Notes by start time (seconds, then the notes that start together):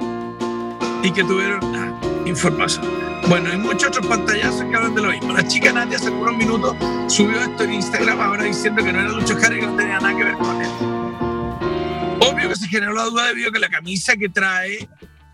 Already playing: A#1
0.00 A#3 D4 F4, closed hi-hat
0.39 F3 A#3 D4 F4, cross-stick, closed hi-hat
0.80 A#2 F3 A#3 D4 F4, cross-stick, closed hi-hat
1.20 F3 A#3 D4 F4, closed hi-hat
1.61 A#1 A#3 D4 F4, kick, closed hi-hat
2.00 D#2 D#3 F#3 A#3 D#4 F4 F5 D#6, kick, closed hi-hat
2.42 F#3 A#3 D#4 F4, closed hi-hat
2.82 F#3 A#3 D#4 F4, closed hi-hat
3.23 D#3 F#3 A#3 D#4 F4, cross-stick, closed hi-hat
3.63 F#3 A#3 D#4 F4, closed hi-hat
4.02 D#2 F#3 A#3 D#4 F4, closed hi-hat
4.42 G#1 G#2 D#3 F#3 G#3 B3 D#4 F#4 G#4 F#5 B5, kick, closed hi-hat
4.82 F#3 G#3 B3 D#4 F#4 G#4, closed hi-hat
5.21 F#3 G#3 B3 D#4 F#4 G#4, closed hi-hat
5.61 G#2 D#3 F#3 G#3 B3 D#4 F#4 G#4, cross-stick, closed hi-hat
6.00 F#3 G#3 B3 D#4 F#4 G#4, closed hi-hat
6.41 D#2 F#3 G#3 B3 D#4 F#4 G#4, kick, closed hi-hat
6.80 G#1 G#3 B3 F4 G#4 F5, kick, closed hi-hat
7.20 G#3 B3 F4 G#4, closed hi-hat
7.24 B3
7.59 G#3 B3 F4, closed hi-hat
7.63 G#4
7.99 G#3 B3 F4 G#4, cross-stick, closed hi-hat
8.39 G#3 B3 F4 G#4, closed hi-hat
8.78 F1 G#3 B3 F4 G#4, closed hi-hat
8.83 B3
9.19 A#1 A#2 D#3 A#3 D#4 F#4 D#5 A#5, kick, closed hi-hat
9.59 A#3 D#4 F#4, closed hi-hat
10.00 D#3 A#3 D#4 F#4, closed hi-hat
10.39 A#1 A#2 F3 A#3 D4 F4 D5, snare
10.62 snare
10.80 F3 A#3 D4 F4, high tom
11.01 mid tom
11.20 A#1 A#3 D4 F4, mid tom
11.42 floor tom
11.59 D#2 D#3 F#3 A#3 D#4 F4 F5, kick, crash
12.01 F#3 D#4 F4, ride
12.41 F#3 A#3 D#4 F4 F#5, ride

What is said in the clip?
y que tuvieron ah, información. Bueno, y muchos otros pantallazos que hablan de lo mismo. La chica Nati hace algunos minutos subió esto en Instagram ahora diciendo que no era Lucho Jara y que no tenía nada que ver con él. Obvio que se generó la duda debido a que la camisa que trae